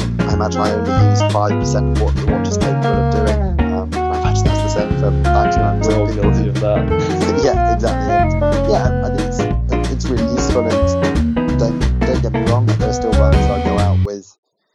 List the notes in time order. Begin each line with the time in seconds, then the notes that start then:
Already playing: A#1
0.19 F3 G#3 C#4, snare
0.31 F2, brush sweep, kick
0.54 C4
0.64 snare, hi-hat pedal
0.68 A#3
0.84 C4, snare
0.97 G#2 B3, brush sweep, kick
1.20 D#4
1.29 snare, hi-hat pedal
1.50 G#3 B3 F4
1.62 C#2, brush sweep, kick
1.95 snare, hi-hat pedal
2.06 snare
2.15 C#3, snare
2.27 F#2 D#3 A#3 C#4, brush sweep, kick
2.31 A#3
2.51 G#3
2.60 C#3 D#3 A#3 C#4, snare, hi-hat pedal
2.64 A#3
2.81 A#3, snare
2.93 C#2, brush sweep, kick
3.14 snare
3.26 snare, hi-hat pedal
3.47 D2
3.59 D#2 D#3 A#3 C#4 F#4, brush sweep, kick
3.92 snare, hi-hat pedal
3.96 F#4
4.13 snare
4.25 G#1, brush sweep, kick
4.45 D#4, kick, ride
4.58 hi-hat pedal
4.78 F3 G#3 C4, muted upright bass stroke
4.91 C#2, brush sweep, kick
5.24 F4, snare, hi-hat pedal
5.44 F3 G#3 C4, muted upright bass stroke
5.56 G#1, brush sweep, kick
5.81 D#4
5.89 snare, hi-hat pedal
6.10 snare
6.22 C2 F#3 A#3 D#4, brush sweep, kick
6.54 snare, hi-hat pedal
6.76 D#3 A3 C4
6.88 F2 A4, brush sweep, kick
7.09 F#4, snare
7.20 D#3 A3 C4 A4, snare, hi-hat pedal
7.33 A#4
7.41 F#4, muted upright bass stroke
7.53 A#1 F4, brush sweep, kick
7.76 G#3
7.86 C4, snare, hi-hat pedal
8.07 G#1 F4
8.19 F1, brush sweep, kick
8.24 D#4
8.41 D4
8.51 C#4, snare, hi-hat pedal
8.63 snare
8.72 C2 B3, snare
8.85 F1, brush sweep, kick
9.17 snare, hi-hat pedal
9.38 A1 G#3 D4 F4, snare
9.51 A#1, brush sweep, kick
9.72 G#3 D4 F4
9.83 snare, hi-hat pedal
10.04 snare
10.16 D#2 C#4, brush sweep, kick, snare
10.27 C#2
10.37 A#1 D#3 G#3 C#4 F#4
10.49 F#2 D#4, kick, snare, hi-hat pedal
10.69 C#4, snare, ride
10.81 F2, brush sweep
11.02 D#3 G#3 C#4 F#4, snare
11.15 D#2, kick, snare, hi-hat pedal
11.35 E3 B3 D#4, muted upright bass stroke
11.48 C#2, brush sweep, kick, snare
11.68 muted upright bass stroke
11.80 B1, kick, snare, hi-hat pedal
12.01 A#3 E4 A4, snare
12.13 C2, brush sweep, kick, snare
12.34 A#3 E4 A4
12.46 A1, kick, snare, hi-hat pedal
12.67 snare
12.79 B1 B3, brush sweep, kick, snare
13.00 muted upright bass stroke
13.12 C#2 C#4, kick, snare, hi-hat pedal
13.32 F#3 G#3 B3 D#4, kick, ride
13.44 D#2, brush sweep
13.65 F#3 G#3 D#4
13.77 F#2, kick, snare, hi-hat pedal